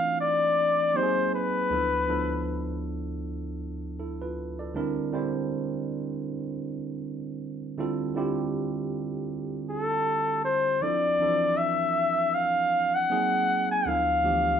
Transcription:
Already playing: E3 A3 C4 D4 D#4 F4 F5
0.21 D5
0.94 F#3 A#3 C4 D#4 G4 C5
1.03 G#4
1.35 B4
1.70 D2 F3 B3 D4 E4 A4
2.08 D2 F3 B3 D4 E4 A4
3.99 E4 A4
4.22 F4 B4
4.59 A4 D5
4.74 D3 G3 C4 D4 E4 A#4
5.12 D3 G3 C4 D4 E4 C5
7.78 D3 G3 C4 E4 F4 A4
8.15 D3 G3 C4 E4 F4 G4
9.70 A4
10.45 C5
10.81 F3 C4 D4 E4 A4 D5
11.20 E3 C4 D4 E4 A4
11.26 F3
11.57 E5
12.34 F5
12.95 F#5
13.10 F#3 A#3 C4 D#4 G#4
13.71 G#5
13.86 D2 F3 B3 D4 E4 A4 F5
14.23 D2 E3 F3 A3 D4 G4
14.30 B3

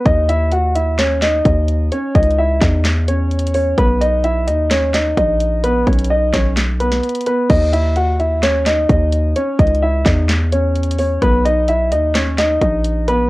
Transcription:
0.06 D#2 D#4 D#5, kick, closed hi-hat
0.29 E4 E5, closed hi-hat
0.52 F#4 F#5, closed hi-hat
0.75 E4 E5, closed hi-hat
0.99 C#4 C#5, snare, clap, closed hi-hat
1.22 D#4 D#5, snare, clap, closed hi-hat
1.45 D#2 D#4 D#5, kick, closed hi-hat
1.68 closed hi-hat
1.92 C#4 C#5, closed hi-hat
2.15 C#2 D#4 D#5, kick, closed hi-hat
2.23 closed hi-hat
2.30 closed hi-hat
2.38 E4 E5
2.61 E2 D#4 D#5, kick, snare, clap, closed hi-hat
2.85 snare, clap, closed hi-hat
3.08 C#4 C#5, closed hi-hat
3.31 closed hi-hat
3.39 closed hi-hat
3.47 closed hi-hat
3.54 C#4 C#5, open hi-hat
3.78 B1 B3 B4, kick, closed hi-hat
4.01 D#4 D#5, closed hi-hat
4.24 E4 E5, closed hi-hat
4.47 D#2 D#4 D#5, closed hi-hat
4.71 C#4 C#5, snare, clap, closed hi-hat
4.94 D#4 D#5, snare, clap, closed hi-hat
5.17 A#1 D#4 D#5, kick, closed hi-hat
5.40 closed hi-hat
5.64 B3 B4, closed hi-hat
5.87 B1 C#4 C#5, kick, closed hi-hat
5.93 closed hi-hat
5.99 closed hi-hat
6.04 closed hi-hat
6.10 D#4 D#5
6.33 B1 C#4 C#5, kick, snare, clap, closed hi-hat
6.57 snare, clap, closed hi-hat
6.80 B3 B4, closed hi-hat
6.92 snare
7.03 closed hi-hat
7.09 closed hi-hat
7.15 closed hi-hat
7.21 closed hi-hat
7.26 B3 B4, closed hi-hat
7.50 D#2 D#4 D#5, kick, closed hi-hat, crash
7.73 E4 E5, closed hi-hat
7.96 F#4 F#5, closed hi-hat
8.19 E4 E5, closed hi-hat
8.43 C#4 C#5, snare, clap, closed hi-hat
8.66 D#4 D#5, snare, clap, closed hi-hat
8.89 D#2 D#4 D#5, kick, closed hi-hat
9.12 closed hi-hat
9.36 C#4 C#5, closed hi-hat
9.59 C#2 D#4 D#5, kick, closed hi-hat
9.67 closed hi-hat
9.75 closed hi-hat
9.83 E4 E5
10.06 E2 D#4 D#5, kick, snare, clap, closed hi-hat
10.29 snare, clap, closed hi-hat
10.52 C#4 C#5, closed hi-hat
10.76 closed hi-hat
10.83 closed hi-hat
10.91 closed hi-hat
10.99 C#4 C#5, open hi-hat
11.22 B1 B3 B4, kick, closed hi-hat
11.45 D#4 D#5, closed hi-hat
11.68 E4 E5, closed hi-hat
11.92 D#2 D#4 D#5, closed hi-hat
12.15 C#4 C#5, snare, clap, closed hi-hat
12.38 D#4 D#5, snare, clap, closed hi-hat
12.62 A#1 D#4 D#5, kick, closed hi-hat
12.85 closed hi-hat
13.08 B3 B4, closed hi-hat

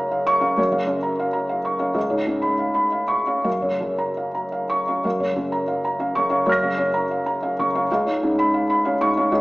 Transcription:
Already playing: F#2 C#3 C#4 C#5 F5 A#5
0.11 F5
0.27 C#6
0.41 C#4 F5
0.58 F#2 C#5
0.71 C#3 F5
0.87 C#4 C#5
1.03 A#5
1.19 F5
1.33 A#5
1.49 F5
1.65 C#6
1.79 C#4 F5
1.94 C#2 F5
2.10 G#2 C#5
2.27 G#2 C#4
2.42 B5
2.59 F5
2.74 B5
2.92 F5
3.08 C#6
3.27 C#4 F5
3.44 F#2 F5
3.62 C#3 C#5
3.80 C#3 C#4
3.98 A#5
4.17 F5
4.35 A#5
4.52 F5
4.70 C#6
4.88 C#4 F5
5.04 F#2 F5
5.20 C#3 C#5
5.36 C#3 C#4
5.52 A#5
5.68 F5
5.85 A#5
5.99 C#4 F5
6.15 C#3 C#6
6.30 C#4 F5
6.46 F#2 C#5 C#6 F6
6.52 A#6
6.63 C#3 F5
6.78 C#4 C#5
6.94 A#5
7.11 F5
7.26 A#5
7.43 C#4 F5
7.59 C#3 C#6
7.75 C#4 F5
7.91 C#2 F5
8.06 G#2 C#5
8.23 G#2 C#4
8.39 B5
8.54 F5
8.70 B5
8.85 C#4 F5
9.01 G#2 C#6
9.17 C#4 F5
9.32 C#2 C#5

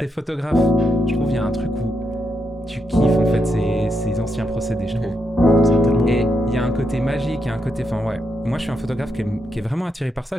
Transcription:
0.51 A1 B3 E4 F#4
0.57 C#5
2.93 A1 A3
2.99 D4 F#4
3.03 C#5
5.37 A1 B3
5.43 E4 G#4
5.48 C#5

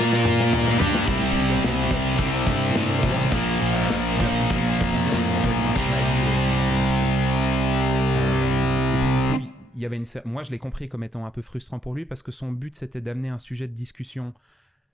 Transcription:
Already playing: A#2 A#3 F4 A#4
0.13 snare
0.25 mid tom
0.40 snare
0.53 floor tom
0.68 snare
0.79 G2 G3 D4 G4, floor tom
0.94 snare
1.05 C2 C3 G3 C4, kick, open hi-hat
1.35 C2, open hi-hat
1.63 C2, snare, open hi-hat
1.91 C2 C3 G3 C4, kick, open hi-hat
2.17 C2 C3 G3 C4, kick, open hi-hat
2.47 G2, kick, open hi-hat
2.74 G2, snare, open hi-hat
3.03 A1, kick, open hi-hat
3.32 A#1 A#2 F3 A#3, kick, open hi-hat
3.61 A#1, open hi-hat
3.89 A#1, snare, open hi-hat
4.19 A#1 A#2 F3 A#3, kick, open hi-hat
4.50 A#1 A#2 F3 A#3, kick, open hi-hat
4.81 F2, kick, open hi-hat
5.11 F2, snare, open hi-hat
5.44 B1, kick, open hi-hat
5.75 C2 C3 G3 C4, kick, crash

